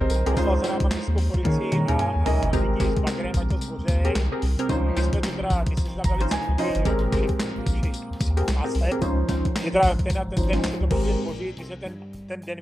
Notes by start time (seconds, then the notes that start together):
Already playing: G#3 C4 D#4 G4 A#4 D#5
0.00 C4 G4 G#4 A#4 C5
0.10 B1 A#4, closed hi-hat, tambourine
0.26 C2 C4 G4 G#4 A#4, closed hi-hat
0.36 C#2 G#3 C#4 D#4 F4 C5, kick, closed hi-hat, tambourine
0.64 C#4 D#4 F4 C5, snare, closed hi-hat, tambourine
0.80 C2, kick, closed hi-hat
0.91 D#2, snare, clap, closed hi-hat, tambourine
1.08 D#2
1.18 open hi-hat
1.34 kick, closed hi-hat
1.44 D#3 A#3 C#4 D#4 G#4 C#5, kick, closed hi-hat, high tom
1.72 D#3 A#5, closed hi-hat, mid tom
1.88 D#2 C#4 D#4 G#4 A#4, closed hi-hat, mid tom
1.99 G#5, closed hi-hat, mid tom
2.16 D#2
2.26 C#2 C#4 D#4 G#4 A#4 D#5, floor tom, open hi-hat
2.43 G1, closed hi-hat, floor tom
2.53 G#1 G#3 C4 G4 G#4 A#4, kick, closed hi-hat, tambourine
2.80 G#1 C4 G4 G#4 A#4, kick, snare, closed hi-hat, tambourine
2.96 kick, closed hi-hat
3.07 snare, clap, closed hi-hat, tambourine
3.24 A#1
3.34 A#1, kick, closed hi-hat, tambourine
3.50 kick, closed hi-hat
3.61 closed hi-hat, tambourine
3.78 D#2
3.88 D#2, kick, closed hi-hat, tambourine
4.05 C4 G4 G#4 A#4, closed hi-hat
4.15 C2, snare, clap, closed hi-hat, tambourine
4.32 C4 G4 G#4 A#4
4.42 C2, open hi-hat
4.59 C4 G4 G#4 A#4, closed hi-hat
4.69 C#2 D#3 C#4 D#4 F4 C5, kick, closed hi-hat, tambourine
4.75 F3
4.96 C#2 C#4 D#4 F4 C5, snare, closed hi-hat, tambourine
5.13 kick, closed hi-hat
5.23 snare, clap, closed hi-hat, tambourine
5.40 A#1
5.50 A#1, kick, closed hi-hat, tambourine
5.66 kick, closed hi-hat
5.77 kick, closed hi-hat, tambourine
5.94 G#1
6.04 G#1 A#5, kick, closed hi-hat, tambourine
6.21 C#4 D#4 F4 C5, closed hi-hat
6.31 C#2 G#5, snare, clap, closed hi-hat, tambourine
6.48 C#2
6.58 F3 C#4 D#4 F4 C5 D#5, open hi-hat
6.75 G1, closed hi-hat
6.85 G#1 G#3 C4 G4 G#4 A#4, kick, closed hi-hat, tambourine
7.12 G#1 C4 G4 G#4 A#4, kick, snare, closed hi-hat, tambourine
7.29 kick, closed hi-hat
7.40 snare, clap, closed hi-hat, tambourine
7.57 A#1
7.67 A#1, kick, closed hi-hat, tambourine
7.83 kick, closed hi-hat
7.94 closed hi-hat, tambourine
8.10 D#2
8.21 D#2, kick, closed hi-hat, tambourine
8.37 C4 G4 G#4 A#4, closed hi-hat
8.48 C2, snare, clap, closed hi-hat, tambourine
8.64 C4 G4 G#4 A#4
8.75 C2, open hi-hat
8.91 C4 G4 G#4 A#4, closed hi-hat
9.01 C#2 F3 C#4 D#4 F4 C5, kick, closed hi-hat, tambourine
9.29 C#2 C#4 D#4 F4 C5, kick, snare, closed hi-hat, tambourine
9.45 kick, closed hi-hat
9.56 snare, clap, closed hi-hat, tambourine
9.73 A#1
9.83 A#1, kick, open hi-hat, tambourine
9.99 kick, closed hi-hat
10.10 kick, closed hi-hat, tambourine
10.27 G#1
10.37 G#1 F3 C#4 D#4 C5, kick, closed hi-hat, tambourine
10.53 C#4 D#4 F4 C5, snare, closed hi-hat
10.64 C#2, snare, clap, closed hi-hat, tambourine
10.80 C#2
10.90 G#1 G#3 C4 G4 G#4 A#4, kick, crash